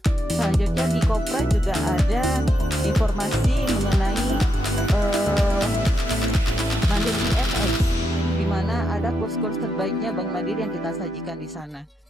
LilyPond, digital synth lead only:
\new Staff \with { instrumentName = "Digital synth lead" } { \time 4/4 \key e \minor \tempo 4 = 124 d''4. e''2~ e''8 | d''4 c''2 d''4 | g''4 fis''4 e''4 d''8 e''8~ | e''2. r4 |
r1 | r1 | }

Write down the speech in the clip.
Selanjutnya di Kopra juga ada informasi mengenai eh, Mandiri EFX Hmm. di mana ada kurs-kurs terbaiknya Bank Mandiri yang kita sajikan di sana.